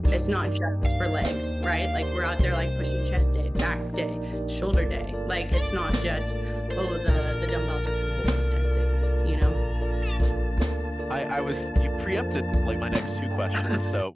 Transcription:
<<
  \new Staff \with { instrumentName = "Electric slide guitar" } { \time 12/8 \key g \minor \tempo 4. = 51 r4 f''8 c''8 f''8 c''8 c''4 r2 | r4 d''4. c''8 bes'8 bes'8 bes'2~ | bes'4 r1 r4 | }
  \new Staff \with { instrumentName = "Tine electric piano" } { \time 12/8 \key g \minor <ees' g' bes' d''>8 <ees' g' bes' d''>8 <ees' g' bes' d''>8 <ees' g' bes' d''>8 <ees' g' bes' f''>8 <ees' g' bes' d''>8 <ees' g' bes' d''>8 <ees' g' bes' d''>8 <ees' g' bes' d''>8 <ees' g' bes' d''>8 <ees' g' bes' d'' bes''>8 <ees' g' bes' d''>8 | <f' a' bes' d''>8 <f' a' bes' d''>8 <f' a' bes' d''>8 <f' a' bes' d''>8 <f' a' bes' d''>8 <f' a' bes' d''>8 <f' a' bes' d''>8 <f' a' bes' d''>8 <f' a' bes' d''>8 <f' a' bes' d''>8 <f' a' bes' d''>8 <f' a' bes' d''>8 | <f' a' bes' d''>8 <f' a' bes' d''>8 <f' a' bes' d''>8 <f' a' bes' d''>8 <f' a' bes' d''>8 <f' a' bes' c''>8 <f' a' bes' d''>8 <f' a' bes' c''>8 <f' a' bes' d''>8 <f' a' bes' d''>8 <f' a' bes' d'' g''>8 <f' a' bes' d'' c'''>8 | }
  \new Staff \with { instrumentName = "Tonewheel organ" } { \time 12/8 \key g \minor <bes d' ees' g'>1. | <bes d' f' a''>1. | <bes d' f' a''>1. | }
  \new Staff \with { instrumentName = "Upright bass" } { \clef bass \time 12/8 \key g \minor g,4. ees,4. c,4. bes,,4. | g,,4. a,,4. bes,,4. c,4. | bes,,4. d,4. f,4. g,4. | }
  \new DrumStaff \with { instrumentName = "Drums" } \drummode { \time 12/8 <hh bd>4 <hh bd>8 <hh sn>4 hh8 <hh bd>4 <hh bd>8 <hh sn>4 hh8 | <hh bd>4 <hh bd>8 <hh sn>4 hh8 <hh bd>4 hh8 <hh sn>4 hh8 | <hh bd>4 <hh bd sn>8 <hh sn>4 hh8 <hh bd>4 <hh bd>8 <hh sn>4 hh8 | }
>>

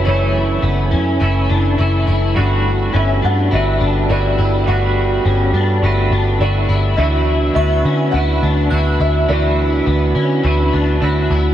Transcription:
<<
  \new Staff \with { instrumentName = "Synth bell" } { \time 4/4 \key d \major \tempo 4 = 104 r1 | r1 | r1 | r4 cis'''4 r4 fis'''4 |
r1 | }
  \new Staff \with { instrumentName = "Felt piano" } { \time 4/4 \key d \major cis''4 r2. | r4 e''8 fis''8 e''4 d''4 | fis''4 r2 d''4 | e''4 e''4 fis''4. e''8 |
d''4. r2 r8 | }
  \new Staff \with { instrumentName = "Clean electric guitar" } { \time 4/4 \key d \major e'4 b8 cis'8 e'8 d'8 e'8 e'8 | fis'4 cis'8 d'8 e'8 d'8 e'8 e'8 | fis'4 cis'8 d'8 e'8 d'8 e'8 e'8 | e'4 b8 cis'8 e'8 d'8 e'8 e'8 |
e'4 b8 cis'8 e'8 d'8 e'8 e'8 | }
  \new Staff \with { instrumentName = "Clean electric guitar" } { \time 4/4 \key d \major <fis, cis e a cis' a'>2 <e a cis' a'>4 <e a cis' a'>4 | <g a d' fis' b'>4 <a d' fis' b'>4 <a d' fis' b'>4 <a d' fis' b'>4 | <g a d' fis' b'>2 <a d' fis' b'>4 <a d' fis' b'>4 | <d e a d' fis' b'>4 <a d' fis' b'>4 <a d' fis' b'>4 <a d' fis' b'>4 |
<d e a d' fis' b'>2 <a d' fis' b'>4 <a d' fis' b'>4 | }
  \new Staff \with { instrumentName = "French horn section" } { \time 4/4 \key d \major << { <e cis' e'>1 | <g b fis'>1~ | <g b fis'>1 | <e d' fis'>1~ |
<e d' fis'>1 | } \\ { a1~ | a1~ | a1 | b1~ |
b1 | } >> }
  \new Staff \with { instrumentName = "Picked electric bass" } { \clef bass \time 4/4 \key d \major fis,,4 fis,,8 fis,8 fis,,8 fis,,8 fis,,8 fis,,8 | g,,4 g,,8 g,8 g,,8 g,,8 g,,8 g,,8 | g,,4 g,,8 g,8 g,,8 g,,8 g,,8 g,,8 | d,4 d,8 d8 d,8 d,8 d,8 d,8 |
d,4 d,8 d8 d,8 d,8 d,8 d,8 | }
>>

